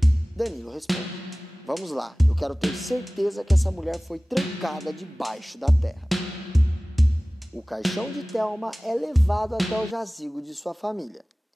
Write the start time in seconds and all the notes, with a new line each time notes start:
0.03 kick, closed hi-hat
0.46 closed hi-hat
0.89 snare, closed hi-hat, tambourine
1.32 closed hi-hat
1.77 closed hi-hat
2.20 kick, closed hi-hat
2.63 snare, closed hi-hat, tambourine
3.07 closed hi-hat
3.50 kick, closed hi-hat
3.94 closed hi-hat
4.37 snare, closed hi-hat, tambourine
4.81 closed hi-hat
5.25 closed hi-hat
5.68 kick, closed hi-hat
6.11 snare, closed hi-hat, tambourine
6.55 kick, closed hi-hat
6.98 kick, closed hi-hat
7.42 closed hi-hat
7.85 snare, closed hi-hat, tambourine
8.29 closed hi-hat
8.73 closed hi-hat
9.16 kick, closed hi-hat
9.60 snare, closed hi-hat, tambourine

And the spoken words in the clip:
Danilo responde: Vamos lá, eu quero ter certeza que essa mulher foi trancada debaixo da terra. O caixão de Thelma é levado até o jazigo de sua família.